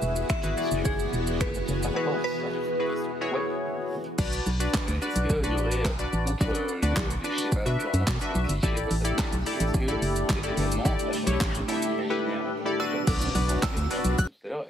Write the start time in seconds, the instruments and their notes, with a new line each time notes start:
Already playing: string machine E3 B3 F#4 G#4, analog polysynth E4 F#4 G#4 B4, synth bell E5
0.02 fm bass E1, shaker
0.16 shaker
0.29 synth bell E5, finger snap, kick, shaker
0.43 fm bass G#1, analog polysynth E4 F#4 G#4 B4, shaker
0.57 analog polysynth E4 F#4 G#4 D5, shaker
0.71 fm bass F#1, shaker
0.85 fm bass F#1, synth bell G#4, kick, shaker
0.99 shaker
1.13 fm bass E1, shaker
1.27 shaker
1.41 fm bass F#1, synth bell B4, finger snap, kick, shaker
1.54 shaker
1.68 fm bass F#1, shaker
1.83 shaker
1.96 analog polysynth E4 F#4 G#4 B4, synth bell B4
2.24 synth bell B4
2.79 analog polysynth E4 F#4 G#4 B4
3.21 analog polysynth E4 F#4 G#4 C#5
4.18 fm bass B1, analog polysynth D4 F#4 B4 D5, kick, crash, shaker
4.33 closed hi-hat, shaker
4.46 fm bass B1, shaker
4.60 analog polysynth D4 F#4 B4 D5, closed hi-hat, shaker
4.73 kick, snare, clap, shaker
4.88 fm bass D2, closed hi-hat, shaker
5.02 analog polysynth D4 F#4 B4 D5, shaker
5.16 fm bass B1, closed hi-hat, shaker
5.29 fm bass B1, kick, shaker
5.43 analog polysynth D4 F#4 B4 D5, closed hi-hat, shaker
5.57 fm bass A1, shaker
5.71 closed hi-hat, shaker
5.84 fm bass B1, kick, snare, clap, shaker
5.99 analog polysynth D4 F#4 B4 D5, closed hi-hat, shaker
6.13 fm bass A1, shaker
6.27 closed hi-hat, shaker
6.40 fm bass B1, analog polysynth D4 F#4 B4 D5, kick, shaker
6.55 closed hi-hat, shaker
6.69 shaker
6.82 fm bass D2, analog polysynth D4 F#4 B4 D5, closed hi-hat, shaker
6.96 fm bass B1, kick, snare, clap, shaker
7.10 closed hi-hat, shaker
7.24 analog polysynth D4 F#4 B4 D5, shaker
7.38 closed hi-hat, shaker
7.52 fm bass B2, kick, shaker
7.66 fm bass B2, analog polysynth D4 F#4 B4 E5, closed hi-hat, shaker
7.80 shaker
7.94 fm bass F#2, closed hi-hat, shaker
8.07 fm bass B2, kick, snare, clap, shaker
8.21 analog polysynth D4 F#4 B4 E5, closed hi-hat, shaker
8.35 fm bass B1, shaker
8.49 fm bass G1, closed hi-hat, shaker
8.63 fm bass A1, string machine A3 D4 G4, analog polysynth E4 G4 A4 D5, kick, shaker
8.77 closed hi-hat, shaker
8.91 fm bass A1, open hi-hat, shaker
9.04 analog polysynth E4 G4 A4 D5, closed hi-hat, shaker
9.18 kick, snare, clap, shaker
9.32 fm bass B1, closed hi-hat, shaker
9.46 analog polysynth E4 G4 A4 D5, open hi-hat, shaker
9.60 fm bass A1, closed hi-hat, shaker
9.74 fm bass A1, kick, shaker
9.88 analog polysynth E4 G4 A4 D5, closed hi-hat, shaker
10.02 fm bass F#1, open hi-hat, shaker
10.16 closed hi-hat, shaker
10.29 fm bass G1, kick, snare, clap, shaker
10.43 analog polysynth E4 G4 A4 D5, closed hi-hat, shaker
10.57 fm bass G1, open hi-hat, shaker
10.72 closed hi-hat, shaker
10.85 fm bass A1, analog polysynth E4 G4 A4 D5, kick, shaker
10.99 closed hi-hat, shaker
11.13 open hi-hat, shaker
11.26 fm bass B1, analog polysynth E4 G4 A4 C#5, closed hi-hat, shaker
11.40 fm bass A1, kick, snare, clap, shaker
11.55 closed hi-hat, shaker
11.68 analog polysynth E4 G4 A4 E5, open hi-hat, shaker
11.82 closed hi-hat, shaker
12.10 analog polysynth E4 G4 A4 B4
12.65 analog polysynth E4 G4 A4 D5
12.79 string machine B3 F#4, analog polysynth D4 F#4 B4 D5, synth bell E6
13.07 fm bass B1, string machine B3 D4 F#4, analog polysynth B3 D4 F#4 B4 D5, synth bell D6, kick, crash, impact, shaker
13.21 closed hi-hat, shaker
13.35 fm bass B1, analog polysynth B3 D4 F#4 B4 D5, open hi-hat, shaker
13.49 closed hi-hat, shaker
13.62 synth bell E6, kick, snare, clap, shaker
13.77 fm bass D2, closed hi-hat, shaker
13.90 analog polysynth B3 D4 F#4 B4 D5, open hi-hat, shaker
14.04 fm bass B1, closed hi-hat, shaker
14.18 fm bass B1, synth bell F#6, kick, shaker